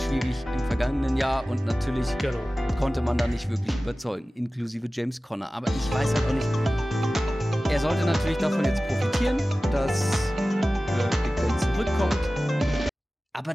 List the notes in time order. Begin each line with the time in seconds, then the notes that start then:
Already playing: G1 E3 B3 D4 E4 G4 D5
0.09 closed hi-hat
0.21 finger snap, kick, closed hi-hat
0.34 closed hi-hat
0.46 G1 B3 E4 G4 B4
0.59 closed hi-hat
0.71 kick, closed hi-hat
0.83 closed hi-hat
0.96 B1
1.08 closed hi-hat
1.21 finger snap, kick, closed hi-hat
1.33 closed hi-hat
1.45 G2
1.58 closed hi-hat
1.70 F3 B3 F4 G4 D5, kick, closed hi-hat
1.83 closed hi-hat
1.95 G1
2.07 B3 F4 G4 D5, closed hi-hat
2.20 finger snap, kick, closed hi-hat
2.32 closed hi-hat
2.45 G1
2.57 B3 F4 G4 F5, closed hi-hat
2.69 kick, closed hi-hat
2.81 closed hi-hat
2.94 D2
3.07 closed hi-hat
3.19 finger snap, kick, closed hi-hat
3.31 closed hi-hat
3.44 G2
3.56 closed hi-hat
3.69 kick, snare
5.67 E3 G3 A3 C4 G4 C5, kick, closed hi-hat, crash, impact, shaker
5.79 A5, muted clean electric guitar stroke, shaker
5.92 A2 C4 A4 G5, open hi-hat, shaker
6.04 E3 G3 A3 C4 D4 C6, shaker
6.17 C5, kick, clap, closed hi-hat, shaker
6.29 shaker
6.41 A2 D4, open hi-hat, shaker
6.54 C6, shaker
6.66 E4 G4, kick, closed hi-hat, shaker
6.78 A5, muted clean electric guitar stroke, shaker
6.91 A2 E3 G3 A3 C4 G4 G5, open hi-hat, shaker
7.03 C4 C6, shaker
7.16 A4, kick, clap, closed hi-hat, shaker
7.28 D4 A5, shaker
7.40 A2 G5, muted clean electric guitar stroke, open hi-hat, shaker
7.53 C4 G4 C6, shaker
7.65 D3 E3 G3 B3 D4 E4 G4 D5, kick, closed hi-hat, shaker
7.78 G5, muted clean electric guitar stroke, shaker
7.90 G2 E3 G3 B3 D4 E4 G4 E5, open hi-hat, shaker
8.02 E3 G3 B3 D4 G4 D6, shaker
8.15 B4 D5, muted clean electric guitar stroke, kick, clap, closed hi-hat, shaker
8.27 D4, shaker
8.40 G3 D4, open hi-hat, shaker
8.52 C5 D6, shaker
8.64 E4 D5, kick, closed hi-hat, shaker
8.76 G5, shaker
8.89 G2 E5, muted clean electric guitar stroke, open hi-hat, shaker
9.02 B3 B4 D6, shaker
9.14 B4, kick, clap, closed hi-hat, shaker
9.26 D4 G5, shaker
9.39 G2 E5, muted clean electric guitar stroke, open hi-hat, shaker
9.51 D4 D6, shaker
9.63 F3 G3 A3 B3 D4 F4 G4 B4, kick, closed hi-hat, shaker
9.76 G5, muted clean electric guitar stroke, shaker
9.88 G2 B3 A4 F5, open hi-hat, shaker
10.00 F3 G3 B3 D4 G4 B5, shaker
10.13 B4, kick, clap, closed hi-hat, shaker
10.26 shaker
10.38 G3 D4, open hi-hat, shaker
10.50 B5, shaker
10.63 E4 G4, kick, closed hi-hat, shaker
10.75 G5, muted clean electric guitar stroke, shaker
10.87 G2 F3 G3 B3 D4 G4 F5, open hi-hat, shaker
11.00 B3 B5, shaker
11.12 A4, kick, clap, closed hi-hat, shaker
11.25 D4 G5, shaker
11.37 D2 D3 F3 A3 C4 D4 F4 A4 D5, muted clean electric guitar stroke, open hi-hat, shaker
11.49 C4 G4 C6, shaker
11.62 D4 G4 C5, kick, closed hi-hat, shaker
11.74 F5, muted clean electric guitar stroke, shaker
11.87 D2 F3 A3 C4 D4 A4 D5, open hi-hat, shaker
11.99 F3 A3 C4 D4 B4 C6, shaker
12.11 B4 C5, muted clean electric guitar stroke, kick, clap, closed hi-hat, shaker
12.24 C4, shaker
12.36 D3 C4, open hi-hat, shaker
12.49 C5 C6, shaker
12.61 D4 D5, kick, snare, closed hi-hat, shaker
12.67 snare
12.73 F5, snare, shaker
12.80 snare
12.86 D2 D5, muted clean electric guitar stroke, snare, open hi-hat, shaker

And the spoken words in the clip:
schwierig im vergangenen Jahr und natürlich genau, ja. konnte man da nicht wirklich überzeugen, inklusive James Conner. Aber ich weiß halt auch nicht, er sollte natürlich davon jetzt profitieren, dass äh, Big Ben zurückkommt. Aber